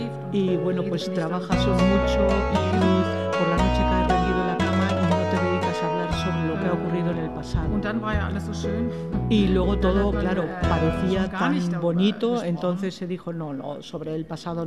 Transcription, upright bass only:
1.52 2.55 B1 medium
2.55 3.26 F#2 loud
3.57 4.28 B1 medium
4.59 5.66 F#2 medium
6.11 7.12 E2 medium
7.12 7.82 B1 loud
8.13 8.83 E2 medium
9.13 10.18 B1 medium
10.62 11.08 E2 medium

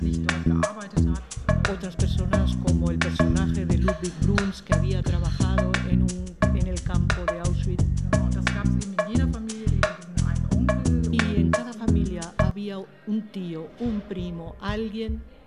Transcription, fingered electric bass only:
0.00 0.42 E2 medium
0.46 0.60 E2 medium
0.96 1.12 E2 medium
1.48 1.62 E1 medium
1.99 2.28 E1 medium
2.33 2.62 B1 medium
2.67 3.15 E2 medium
3.20 3.66 E2 medium
3.70 3.85 B1 medium
4.22 4.35 F#1 medium
4.71 5.00 F#1 medium
5.06 5.35 F#1 medium
5.40 5.87 B1 medium
5.92 6.05 B1 medium
6.42 6.57 B1 loud
6.94 7.08 F#1 medium
7.44 7.73 F#1 medium
7.79 8.08 F#1 medium
8.13 8.60 B1 medium
8.64 8.78 B1 medium
9.15 9.30 E2 medium
9.67 9.80 E1 loud
10.17 10.46 E1 medium
10.51 10.80 B1 medium
10.85 11.33 E2 medium
11.37 11.51 E2 medium
11.88 12.03 E2 loud
12.39 12.51 E1 medium

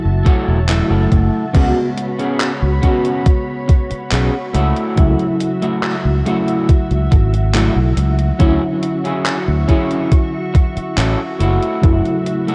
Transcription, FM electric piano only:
0.00 0.68 C#3 medium
0.00 0.68 F#3 medium
0.00 0.69 A3 medium
0.00 0.69 E4 loud
0.00 0.64 F#4 medium
0.68 1.49 C#3 medium
0.68 1.49 F#3 medium
0.68 1.49 A3 medium
0.68 1.50 E4 medium
1.53 2.77 C#3 medium
1.53 2.78 G#3 medium
1.53 2.78 B3 medium
1.53 2.79 F#4 loud
2.81 4.51 C#3 medium
2.81 4.52 G#3 medium
2.81 4.52 B3 medium
2.81 4.53 F#4 medium
4.96 6.20 C#3 medium
4.96 6.21 F#3 medium
4.96 6.21 A3 medium
4.96 6.22 E4 loud
6.24 7.49 C#3 medium
6.24 7.49 F#3 medium
6.24 7.50 A3 medium
6.24 7.50 F#4 medium
7.54 8.35 C#3 medium
7.54 8.35 F#3 medium
7.54 8.35 A3 medium
7.54 8.36 E4 medium
8.39 9.63 D3 medium
8.39 9.63 F#3 medium
8.39 9.64 C#4 medium
8.39 9.65 E4 loud
9.67 11.37 D3 medium
9.67 11.37 F#3 medium
9.67 11.38 C#4 medium
9.67 11.38 E4 medium
11.81 12.54 C#3 medium
11.81 12.54 F#3 medium
11.81 12.54 A3 medium
11.81 12.54 E4 loud

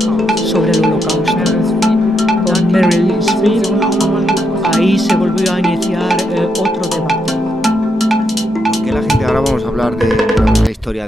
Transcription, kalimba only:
0.19 0.36 A4 medium
0.55 1.08 A4 loud
1.10 1.45 E3 medium
1.46 1.65 C4 loud
1.83 2.17 A3 loud
2.19 2.36 A3 medium
2.74 2.85 A3 medium
3.10 3.27 A4 medium
3.46 3.99 A4 medium
4.01 4.35 E3 medium
4.37 4.55 C4 loud
4.74 5.08 A3 medium
5.10 5.27 A3 medium
5.64 5.82 E4 medium
6.01 6.18 A4 medium
6.37 6.90 A4 medium
6.91 7.26 E3 medium
7.28 7.46 C4 loud
7.65 7.99 A3 medium
8.01 8.18 A3 medium
8.55 8.73 E4 medium
8.92 9.09 A4 medium
9.28 9.81 A4 loud
9.83 9.94 B3 medium
10.19 10.36 A4 loud
10.37 10.55 A3 medium

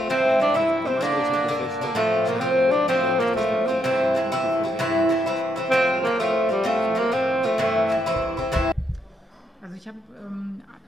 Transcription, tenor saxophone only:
0.10 0.39 C4 loud
0.42 0.57 D4 medium
0.56 0.88 E4 medium
0.87 1.04 C4 medium
1.03 1.66 D4 medium
1.96 2.29 A3 loud
2.28 2.41 A#3 medium
2.40 2.73 C4 medium
2.72 2.88 D4 medium
2.88 3.21 C4 loud
3.19 3.35 A#3 medium
3.35 3.68 A3 medium
3.66 3.82 C4 medium
3.82 4.16 C4 medium
5.71 5.97 C4 loud
6.01 6.21 A#3 loud
6.01 6.05 C4 medium
6.20 6.50 A3 loud
6.51 6.68 G3 medium
6.67 7.00 A3 medium
6.98 7.15 A#3 medium
7.13 7.47 C4 medium
7.45 7.60 A3 medium
7.61 7.93 A3 medium

